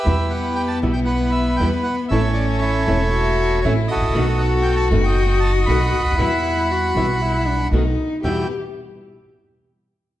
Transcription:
<<
  \new Staff \with { instrumentName = "Bandoneon" } { \time 4/4 \key e \dorian \tempo 4 = 118 << { e''8 fis''8 g''16 a''8 g''16 fis''8 e''8 g''8 fis''8 | e''8 d''8 cis''2 cis''8 dis''8~ | dis''8 fis''8 g''16 a''8 g''8. a''8 b''4~ | b''2. r4 |
g''8 r2. r8 | } \\ { <g' b'>4. r8 b'2 | <a' cis''>4 <e' a'>2 r8 <fis' a'>8~ | <fis' a'>4. r16 dis''4~ dis''16 <dis'' fis''>4~ | <dis'' fis''>2. r4 |
r1 | } >> }
  \new Staff \with { instrumentName = "Cello" } { \time 4/4 \key e \dorian b1 | cis'2 fis'4 e'4 | fis'1 | e'4 fis'4 e'8 d'8 dis'4 |
g'8 r2. r8 | }
  \new Staff \with { instrumentName = "String section" } { \time 4/4 \key e \dorian <g b e'>4. <g b e'>4. <g b e'>8 r8 | <a cis' e'>4. <a cis' e'>4. <a cis' e'>8 r8 | <a b dis'>4. <a b dis'>4. <a b dis'>8 r8 | <g b e'>4. <g b e'>4. <a b dis'>8 r8 |
<g b e'>8 r2. r8 | }
  \new Staff \with { instrumentName = "Nylon-string guitar" } { \time 4/4 \key e \dorian <b, e g b e'>8 r4 <b, e g b e'>8 r4 <b, e g b e'>8 r8 | <e a cis' e'>8 r4 <e a cis' e'>8 r4 <e a cis' e'>8 r8 | <b, dis a b fis'>8 r4 <b, dis a b fis'>8 r4 <b, dis a b fis'>8 r8 | <b, e g b e'>8 r4 <b, e g b e'>8 r4 <b, dis a b fis'>8 r8 |
<e, b, e g b e'>8 r2. r8 | }
  \new Staff \with { instrumentName = "Upright bass" } { \clef bass \time 4/4 \key e \dorian e,4~ e,16. r32 b,,4~ b,,16. r32 e,16. r8 r32 | a,,4~ a,,16. r32 e,,4~ e,,16. r32 a,,16. r16 gis,,32 a,,32 ais,,32 | b,,4~ b,,16. r32 fis,,4~ fis,,16. r32 b,,16. r16 cis,32 d,32 dis,32 | e,4~ e,16. r32 b,,4~ b,,16. r32 b,,16. r8 r32 |
e,8 r2. r8 | }
>>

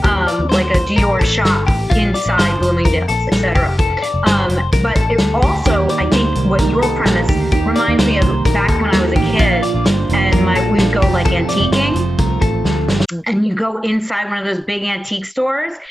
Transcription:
<<
  \new Staff \with { instrumentName = "Clean electric guitar" } { \time 4/4 \key f \mixolydian \tempo 4 = 128 g'8 d''8 c''4 bes'8 a'4 g'8 | f'8 d''8 c''4 bes'8 a'4 g'8 | a'8 d''8 c''4 bes'8 a'4 g'8 | g'8 d''8 c''4 bes'8 a'4 g'8 |
g'8 d''8 c''4 bes'8 a'4 g'8 | f'8 d''8 c''4 bes'8 a'4 g'8 | a'8 d''8 c''4 bes'8 a'4 g'8 | }
  \new Staff \with { instrumentName = "Steel-string acoustic guitar" } { \time 4/4 \key f \mixolydian r1 | r1 | r1 | <ees bes ees' g'>8. <bes ees' g'>8. <ees bes ees' g'>8 <ees bes ees' g'>4 <ees bes ees' g'>8 <ees bes ees' g'>8 |
<ees bes ees' g'>8. <bes ees' g'>8. <ees bes ees' g'>8 <ees bes ees' g'>4 <ees bes ees' g'>8 <ees bes ees' g'>8 | <bes, f bes d' f'>8. <bes d' f'>8. <f bes d' f'>8 <f bes d' f'>4 <f bes d' f'>8 <f a c' f'>8 | <f, c f a c' f'>8. <f a c' f'>8. <f a c' f'>8 <f a c' f'>4 <f a c' f'>8 <f a c' f'>8 | }
  \new Staff \with { instrumentName = "Fingered electric bass" } { \clef bass \time 4/4 \key f \mixolydian ees,8 r16 ees,4~ ees,16 bes,,8 a,,8 g,,8 a,,8 | bes,,8 r16 bes,,16 g,,8 f,,8 f,8 bes,,8 bes,,8 f,,8~ | f,,8 r16 f,,16 g,,8 f,,8 c,8 a,,8 d,8 d,8 | ees,8 r16 ees,16 d,8 c,4. bes,,8 d,8 |
ees,8 r16 ees,16 d,8 c,8 bes,,8 ees,8 ees,8 a,,8 | bes,,8 r16 bes,,16 g,,8 f,,8 f,8 bes,,8 bes,,8 f,,8~ | f,,8 r16 f,,16 g,,8 f,,8 c,8 a,,8 d,8 g,,8 | }
  \new DrumStaff \with { instrumentName = "Drums" } \drummode { \time 4/4 <hh bd>8 hh8 <hh sn>8 <hh bd>8 <hh bd>8 <hh bd>8 <hh sn>8 <hho bd>8 | <hh bd>8 hh8 <hh sn>8 hh8 <hh bd>8 hh8 <hh sn>8 <hho bd>8 | <hh bd>8 hh8 <hh sn>8 hh8 <hh bd sn>8 <hh bd>8 <hh sn>8 <hho bd>8 | <hh bd>8 hh8 <hh sn>8 hh8 <hh bd sn>8 hh8 <hh sn>8 <hho bd>8 |
<hh bd>8 hh8 <hh sn>8 <hh bd>8 <hh bd sn>8 <hh bd>8 <hh sn>8 <hho bd>8 | <hh bd>8 hh8 <hh sn>8 hh8 <hh bd>8 hh8 <hh sn>8 <hho bd>8 | <hh bd>8 hh8 <hh sn>8 hh8 <hh bd>8 <hh bd>8 sn8 sn16 sn16 | }
>>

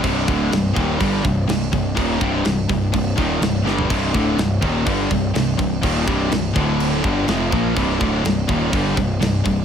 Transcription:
<<
  \new Staff \with { instrumentName = "Distorted electric guitar" } { \clef bass \time 4/4 \key c \minor \tempo 4 = 124 <c, g, c>8 <d, a, d>8 <c, g,>8 <ees, bes, ees>8 <g, d g>8 <c, g,>8 <c, g,>8 <c, g,>8 | <ees, bes, ees>8 <c, g, c>8 <c, g,>8 <c, g,>8 <c, g,>8 <ees, bes, ees>8 <c, g,>8 <g, d g>8 | <c, g, c>8 <d, a, d>8 <c, g,>8 <ees, bes, ees>8 <g, d g>8 <c, g,>8 <c, g,>8 <c, g,>8 | <ees, bes, ees>8 <c, g, c>8 <c, g,>8 <d, a, d>4 <g, d g>8 <f, c f>8 <bes, f bes>8 |
<c, g, c>8 <d, a, d>8 <c, g,>8 <ees, bes, ees>8 <g, d g>8 <c, g,>8 <c, g,>8 <c, g,>8 | }
  \new Staff \with { instrumentName = "Distorted electric guitar" } { \clef bass \time 4/4 \key c \minor <c, g, c>8 <d, a, d>8 <c, g,>8 <ees, bes, ees>8 <g, d g>8 <c, g,>8 <c, g,>8 <c, g,>8 | <ees, bes, ees>8 <c, g, c>8 <c, g,>8 <c, g,>8 <c, g,>8 <ees, bes, ees>8 <c, g,>8 <g, d g>8 | <c, g, c>8 <d, a, d>8 <c, g,>8 <ees, bes, ees>8 <g, d g>8 <c, g,>8 <c, g,>8 <c, g,>8 | <ees, bes, ees>8 <c, g, c>8 <c, g,>8 <d, a, d>4 <g, d g>8 <f, c f>8 <bes, f bes>8 |
<c, g, c>8 <d, a, d>8 <c, g,>8 <ees, bes, ees>8 <g, d g>8 <c, g,>8 <c, g,>8 <c, g,>8 | }
  \new Staff \with { instrumentName = "Overdriven electric guitar" } { \clef bass \time 4/4 \key c \minor <c, g, c>8 <d, a, d>8 <c, g,>8 <ees, bes, ees>8 <g, d g>8 <c, g,>8 <c, g,>8 <c, g,>8 | <ees, bes, ees>8 <c, g, c>8 <c, g,>8 <c, g,>8 <c, g,>8 <ees, bes, ees>8 <c, g,>8 <g, d g>8 | <c, g, c>8 <d, a, d>8 <c, g,>8 <ees, bes, ees>8 <g, d g>8 <c, g,>8 <c, g,>8 <c, g,>8 | <ees, bes, ees>8 <c, g, c>8 <c, g,>8 <d, a, d>4 <g, d g>8 <f, c f>8 <bes, f bes>8 |
<c, g, c>8 <d, a, d>8 <c, g,>8 <ees, bes, ees>8 <g, d g>8 <c, g,>8 <c, g,>8 <c, g,>8 | }
  \new Staff \with { instrumentName = "Picked electric bass" } { \clef bass \time 4/4 \key c \minor c,,8 d,,8 c,,8 ees,,8 g,,8 c,,8 c,,8 c,,8 | ees,,8 c,,8 c,,8 c,,8 c,,8 ees,,8 c,,8 g,,8 | c,,8 d,,8 c,,8 ees,,8 g,,8 c,,8 c,,8 c,,8 | ees,,8 c,,8 c,,8 d,,4 g,,8 f,,8 bes,,8 |
c,,8 d,,8 c,,8 ees,,8 g,,8 c,,8 c,,8 c,,8 | }
  \new DrumStaff \with { instrumentName = "Drums" } \drummode { \time 4/4 <cymc bd>8 <cymc bd>8 <cymc sn>8 <cymc bd>8 <cymc bd>8 <cymc bd>8 <cymc sn>8 <cymc bd>8 | <cymc bd>8 <cymc bd>8 <cymc sn>8 <cymc bd>8 <cymc bd>8 <cymc bd>8 <cymc sn>8 sn16 tomfh16 | <cymc bd>8 bd8 <cymc sn>8 <cymc bd>8 <cymc bd>8 <cymc bd>8 <cymc sn>8 <cymc bd>8 | <cymc bd>8 bd8 <cymc sn>8 <cymc bd>8 cymc8 <cymc bd>8 <cymc sn>8 <cymc bd>8 |
<cymc bd>8 <cymc bd>8 <cymc sn>8 <cymc bd>8 <cymc bd>8 <cymc bd>8 <cymc sn>8 <cymc bd>8 | }
>>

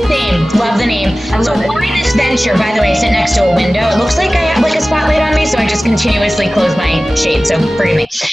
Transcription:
<<
  \new Staff \with { instrumentName = "Lead electric guitar" } { \time 4/4 \key des \mixolydian \tempo 4 = 119 aes'4. r2 r8 | ces''4 des''8 f''4. ges''8 ees''8~ | ees''8 des''8 ces''8 aes'2 r8 | ees''4 des''4 bes'8 bes'8 bes'4 | }
  \new Staff \with { instrumentName = "Clean electric guitar" } { \time 4/4 \key des \mixolydian <aes' ces''>8. <bes' des''>16 <aes' ces''>8 <ees' ges'>4 <f' aes'>4 <ges' bes'>8 | <aes' ces''>8. <bes' des''>16 <aes' ces''>8 <ees' ges'>4 <f' aes'>4 <ges' bes'>8 | <aes' ces''>8. <bes' des''>16 <aes' ces''>8 <ees' ges'>4 <f' aes'>4 <ges' bes'>8 | <ges' bes'>8. <aes' ces''>16 <ges' bes'>8 <ees' ges'>4 <f' aes'>4 <ges' bes'>8 | }
  \new Staff \with { instrumentName = "Overdriven electric guitar" } { \time 4/4 \key des \mixolydian <ces ees ges ces' ees' aes'>8 <ges ces' ees' aes'>8 <ces ees ges ces' ees' aes'>8 <ges ces' ees' aes'>8 <ges ces' ees' aes'>8 <ges ces' ees' aes'>8 <ces ees ges ces' ees' aes'>8 <ges ces' ees' aes'>8 | <des aes ces' ges' aes'>8 <ces' ges' aes'>8 <des aes ces' ges' aes'>8 <ces' ges' aes'>8 <aes ces' ges' aes'>8 <ces' ges' aes'>8 <des aes ces' ges' aes'>8 <ces' ges' aes'>8 | <des aes ces' ges' aes'>8 <ces' ges' aes'>8 <des aes ces' ges' aes'>8 <ces' ges' aes'>8 <aes ces' ges' aes'>8 <ces' ges' aes'>8 <des aes ces' ges' aes'>8 <ces' ges' aes'>8 | <ges des' f' bes'>8 <des' f' bes'>8 <ges des' f' bes'>8 <des' f' bes'>8 <ges des' f' bes'>8 <des' f' bes'>8 <ges des' f' bes'>8 <des' f' bes'>8 | }
  \new Staff \with { instrumentName = "Picked electric bass" } { \clef bass \time 4/4 \key des \mixolydian ces,4~ ces,16 r16 ces,4 bes,,8 ces,8 des,8 | des,4~ des,16 r16 des,4 ces,8 des,8 ees,8 | des,4~ des,16 r16 des,4 ces,8 des,8 ees,8 | ges,,4~ ges,,16 r16 ges,,4 f,,8 ges,,8 aes,,8 | }
  \new DrumStaff \with { instrumentName = "Drums" } \drummode { \time 4/4 <hhp bd cymr>8 <bd cymr>8 <cymr sn>8 cymr8 <bd cymr sn>8 <bd cymr>8 <cymr sn>8 <hho cymr>8 | <hhp bd cymr>8 cymr8 <cymr sn>8 <bd cymr>8 <bd cymr>8 <bd cymr>8 <cymr sn>8 <hho cymr>8 | <hhp bd cymr>8 <bd cymr>8 <cymr sn>8 cymr8 <bd cymr sn>8 <bd cymr>8 <cymr sn>8 <hho cymr>8 | <hhp bd cymr>8 cymr8 <cymr sn>8 <bd cymr>8 <bd cymr sn>8 <bd cymr>8 <cymr sn>8 <hho cymr>8 | }
>>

